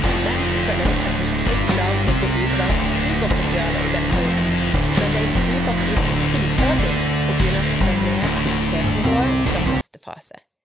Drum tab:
CC |x-x-x-x-x-x-x-x-|x-x-x-x-x-x-x-x-|x-x-x-x---------|
SD |--------o-------|--------o-----o-|--------oo------|
T1 |----------------|----------------|-----------o----|
T2 |----------------|----------------|------------o---|
FT |----------------|----------------|--------------oo|
BD |o---o--o--o--o--|o---o--o--o--o--|oo--o-o---------|